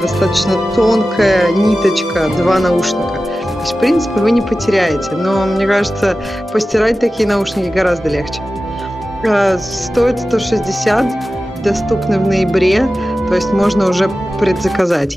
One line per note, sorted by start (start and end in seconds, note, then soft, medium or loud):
0.00 2.24 G3 medium
0.00 2.25 G4 medium
0.00 0.10 C6 medium
0.07 1.03 G1 medium
0.07 1.04 G2 medium
0.07 1.20 F3 soft
0.07 0.42 F3 medium
0.07 0.43 F4 soft
0.07 1.17 F4 medium
0.07 0.49 A4 medium
0.07 2.29 B4 medium
0.07 0.44 A5 medium
0.07 1.17 D6 medium
0.45 0.82 G3 soft
0.45 0.82 G4 soft
0.45 1.22 B4 medium
0.45 1.18 B5 medium
0.82 1.18 F3 soft
0.82 1.18 F4 soft
1.17 2.14 C2 medium
1.17 2.13 C3 medium
1.17 1.51 E3 soft
1.17 2.28 E3 medium
1.17 1.52 E4 soft
1.17 2.29 E4 medium
1.17 1.55 C5 medium
1.17 1.97 C6 medium
1.17 1.55 C6 medium
1.53 1.90 G3 soft
1.53 1.90 G4 soft
1.53 2.02 D5 medium
1.57 2.28 D6 medium
1.90 2.28 E3 soft
1.90 2.28 E4 soft
2.27 3.26 F1 medium
2.27 3.26 F2 medium
2.27 3.38 F3 soft
2.27 3.40 A3 soft
2.27 2.63 C4 soft
2.27 2.63 F4 soft
2.27 3.42 F4 soft
2.27 2.70 F4 soft
2.27 2.81 A4 soft
2.27 3.39 D5 medium
2.27 2.66 F5 medium
2.27 3.44 C6 medium
2.65 3.03 A3 soft
2.65 3.45 G4 soft
2.65 3.03 A4 soft
2.65 3.43 G5 medium
2.87 3.45 B4 soft
3.03 3.41 C4 soft
3.03 3.41 F4 soft
3.41 4.43 F1 soft
3.41 4.43 F2 soft
3.41 4.61 F3 soft
3.41 3.77 G#3 soft
3.41 5.78 C4 soft
3.41 3.77 D4 soft
3.41 4.41 D4 soft
3.41 4.61 G#4 medium
3.41 4.41 C5 soft
3.41 4.59 C5 soft
3.41 4.59 G#5 medium
3.41 4.60 D6 soft
3.80 4.19 C4 soft
3.80 4.19 F4 soft
4.18 4.58 G#3 soft
4.18 4.58 D4 soft
4.58 5.63 G1 soft
4.58 5.75 G2 soft
4.58 5.63 G2 soft
4.58 4.95 G3 soft
4.58 5.62 G3 soft
4.58 4.95 E4 soft
4.58 5.76 E4 soft
4.58 5.39 G4 soft
4.58 5.76 C5 soft
4.58 6.35 E5 soft
4.58 6.60 G5 soft
4.58 5.80 E6 soft
4.98 5.38 C4 soft
4.98 5.38 G4 soft
5.38 5.78 G3 soft
5.38 5.78 E4 soft
5.38 5.81 D5 soft
5.78 6.83 G1 soft
5.78 6.83 G2 soft
5.78 6.64 G3 soft
5.78 6.16 G3 soft
5.78 6.65 B3 soft
5.78 6.15 D4 soft
5.78 6.65 D4 soft
5.78 6.22 B4 soft
5.78 6.98 F5 soft
5.78 6.65 D6 soft
6.18 6.58 B3 soft
6.18 6.58 G4 soft
6.18 6.62 C5 soft
6.59 6.98 G3 soft
6.59 6.98 D4 soft
6.59 6.99 D5 soft
6.98 9.36 C2 soft
6.98 9.36 C3 soft
6.98 7.16 E3 soft
6.98 7.17 G4 soft
6.98 8.23 E5 medium
6.98 7.17 G5 soft
7.18 7.38 G3 soft
7.18 7.38 E4 soft
7.18 7.39 E5 soft
7.37 7.59 E3 soft
7.37 7.59 G4 soft
7.37 7.60 G5 soft
7.58 7.80 G3 soft
7.58 7.80 E4 soft
7.62 7.82 E5 soft
7.79 8.00 E3 soft
7.79 8.00 G4 soft
7.79 8.01 G5 soft
8.00 8.22 G3 soft
8.00 8.23 E4 soft
8.00 8.23 E5 soft
8.22 8.42 E3 soft
8.22 8.42 G4 soft
8.22 8.44 G5 soft
8.22 9.41 A5 medium
8.41 8.62 G3 soft
8.41 8.62 E4 soft
8.41 8.63 E5 soft
8.60 8.79 E3 soft
8.60 8.80 G4 soft
8.60 8.80 G5 soft
8.80 9.00 G3 soft
8.80 9.01 E4 soft
8.80 9.01 E5 soft
9.00 9.20 E3 soft
9.00 9.21 G4 soft
9.00 9.20 G5 soft
9.18 9.39 G3 soft
9.18 9.38 E4 soft
9.18 9.40 E5 soft
9.39 10.53 B1 soft
9.39 10.54 B2 soft
9.39 9.58 F3 soft
9.39 9.58 F4 soft
9.39 9.58 B4 soft
9.39 10.16 G5 medium
9.58 9.78 G3 soft
9.58 9.78 G4 soft
9.58 9.78 D5 soft
9.77 9.97 F3 soft
9.77 9.97 F4 soft
9.77 9.97 B4 soft
9.94 10.14 D5 soft
9.98 10.17 G3 soft
9.98 10.16 G4 soft
10.14 10.33 F3 soft
10.14 10.33 F4 soft
10.14 10.33 B4 soft
10.14 10.52 F5 medium
10.34 10.51 G3 soft
10.34 10.53 G4 soft
10.34 10.53 D5 soft
10.50 11.64 C2 medium
10.50 11.64 C3 medium
10.50 10.70 G3 soft
10.50 10.69 E4 soft
10.50 11.46 G5 medium
10.54 10.71 G5 soft
10.69 10.90 C4 soft
10.69 10.89 G4 soft
10.69 10.91 E5 soft
10.88 11.09 G3 soft
10.88 11.07 E4 soft
10.92 11.10 G5 soft
11.08 11.27 C4 soft
11.08 11.28 G4 soft
11.08 11.28 E5 soft
11.27 11.44 G3 soft
11.27 11.44 E4 soft
11.27 11.46 G5 soft
11.46 11.64 C4 soft
11.46 11.64 G4 soft
11.46 11.65 E5 soft
11.63 13.88 D2 medium
11.63 11.82 F3 soft
11.63 11.82 F4 soft
11.63 12.51 F5 medium
11.63 11.82 F5 soft
11.83 12.03 A3 soft
11.83 12.03 D4 soft
11.83 12.03 D5 soft
12.03 12.23 F3 soft
12.03 12.24 F4 soft
12.03 12.23 F5 soft
12.22 12.42 A3 soft
12.22 12.43 D4 soft
12.22 12.43 D5 soft
12.41 12.60 F3 soft
12.41 12.62 F4 soft
12.41 12.61 F5 soft
12.62 12.82 A3 soft
12.62 12.83 D4 soft
12.62 12.82 D5 soft
12.81 13.01 F3 soft
12.81 13.02 F4 soft
12.81 13.93 B4 medium
12.81 13.02 F5 soft
13.00 13.19 A3 soft
13.00 13.19 D4 soft
13.00 13.20 D5 soft
13.19 13.37 F3 soft
13.19 13.36 F4 soft
13.19 13.37 F5 soft
13.38 13.56 A3 soft
13.38 13.57 D4 soft
13.38 13.57 D5 soft
13.56 13.74 F3 soft
13.56 13.76 F4 soft
13.56 13.74 F5 soft
13.74 13.92 A3 soft
13.74 13.93 D4 soft
13.74 13.92 D5 soft
13.92 14.80 C#2 medium
13.92 14.09 G3 soft
13.92 14.09 G4 soft
13.92 14.09 C#5 medium
13.92 14.67 A5 medium
14.10 14.29 A3 soft
14.10 14.29 A4 soft
14.10 14.29 E5 soft
14.28 14.47 G3 soft
14.28 14.47 G4 soft
14.28 14.47 C#5 soft
14.45 14.65 A3 soft
14.45 14.66 A4 soft
14.45 14.65 E5 soft
14.64 14.80 G3 soft
14.64 14.80 G4 soft
14.64 14.80 C#5 soft
14.64 14.80 G5 medium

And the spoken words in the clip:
достаточно тонкая ниточка, два наушника. То есть, в принципе, вы не потеряете, но мне кажется, постирать такие наушники гораздо легче. Э, стоит 160, доступны в ноябре, то есть можно уже предзаказать.